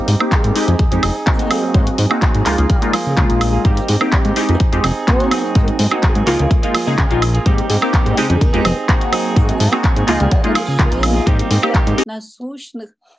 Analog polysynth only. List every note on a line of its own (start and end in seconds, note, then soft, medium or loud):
0.20 0.53 A#3 loud
0.20 0.53 C4 medium
0.20 0.53 D#4 medium
0.20 0.53 G4 loud
0.55 0.75 G#3 loud
0.55 0.75 C4 medium
0.55 0.75 D#4 medium
0.55 0.76 G4 loud
0.92 1.03 G#3 medium
0.92 1.04 C4 medium
0.92 1.04 D#4 medium
0.92 1.04 G4 medium
1.27 1.72 A#3 loud
1.27 1.72 C4 medium
1.27 1.72 D#4 medium
1.27 1.72 F#4 loud
1.74 1.94 A#3 medium
1.74 1.94 C4 medium
1.74 1.95 D#4 medium
1.74 1.95 F#4 medium
2.10 2.43 A#3 loud
2.10 2.43 C4 medium
2.10 2.43 D#4 medium
2.10 2.43 F#4 loud
2.46 2.66 G#3 medium
2.46 2.66 A#3 medium
2.46 2.66 D#4 medium
2.46 2.66 F4 loud
2.82 2.94 G#3 medium
2.82 2.94 A#3 medium
2.82 2.94 D#4 medium
2.82 2.94 F4 loud
3.17 3.62 G#3 loud
3.17 3.62 A#3 medium
3.17 3.62 D#4 medium
3.17 3.63 F4 loud
3.65 3.85 A#3 medium
3.65 3.85 C4 medium
3.65 3.85 D#4 medium
3.65 3.85 G4 medium
4.01 4.33 A#3 medium
4.01 4.34 C4 medium
4.01 4.34 D#4 medium
4.01 4.34 G4 loud
4.36 4.56 G#3 loud
4.36 4.56 C4 medium
4.36 4.56 D#4 medium
4.36 4.56 G4 loud
4.72 4.84 G#3 medium
4.72 4.84 C4 medium
4.72 4.85 D#4 medium
4.72 4.85 G4 loud
5.08 5.53 A#3 loud
5.08 5.53 C4 medium
5.08 5.53 D#4 medium
5.08 5.53 F#4 loud
5.55 5.75 A#3 medium
5.55 5.75 C4 medium
5.55 5.75 D#4 medium
5.55 5.76 F#4 medium
5.91 6.24 A#3 medium
5.91 6.24 C4 medium
5.91 6.24 D#4 medium
5.91 6.24 F#4 loud
6.27 6.47 G#3 medium
6.27 6.47 A#3 medium
6.27 6.47 D#4 medium
6.27 6.47 F4 loud
6.63 6.75 G#3 medium
6.63 6.75 A#3 medium
6.63 6.75 D#4 medium
6.63 6.75 F4 loud
6.87 6.99 G#3 medium
6.87 6.99 A#3 medium
6.87 6.99 D#4 medium
6.87 6.99 G#4 medium
7.10 7.22 G#3 loud
7.10 7.22 A#3 medium
7.10 7.23 D#4 medium
7.10 7.23 F4 loud
7.46 7.66 A#3 medium
7.46 7.66 C4 medium
7.46 7.66 D#4 medium
7.46 7.66 G4 medium
7.82 8.15 A#3 medium
7.82 8.15 C4 medium
7.82 8.15 D#4 medium
7.82 8.15 G4 loud
8.17 8.37 G#3 loud
8.17 8.37 C4 medium
8.17 8.38 D#4 medium
8.17 8.38 G4 loud
8.53 8.65 G#3 medium
8.53 8.65 C4 medium
8.53 8.66 D#4 medium
8.53 8.66 G4 loud
8.89 9.34 A#3 loud
8.89 9.34 C4 medium
8.89 9.34 D#4 medium
8.89 9.34 F#4 loud
9.36 9.56 A#3 medium
9.36 9.56 C4 medium
9.36 9.56 D#4 medium
9.36 9.56 F#4 medium
9.72 10.05 A#3 medium
9.72 10.05 C4 medium
9.72 10.05 D#4 medium
9.72 10.05 F#4 loud
10.07 10.27 G#3 loud
10.07 10.28 A#3 medium
10.07 10.28 D#4 medium
10.07 10.28 F4 loud
10.44 10.56 G#3 medium
10.44 10.56 A#3 medium
10.44 10.56 D#4 medium
10.44 10.56 F4 medium
10.79 11.24 G#3 loud
10.79 11.24 A#3 medium
10.79 11.24 D#4 medium
10.79 11.24 F4 loud
11.26 11.47 A#3 medium
11.26 11.47 C4 medium
11.26 11.47 D#4 medium
11.26 11.47 G4 medium
11.63 11.95 A#3 medium
11.63 11.95 C4 medium
11.63 11.96 D#4 medium
11.63 11.96 G4 loud
11.98 12.04 G#3 medium
11.98 12.04 C4 medium
11.98 12.04 D#4 medium
11.98 12.04 G4 loud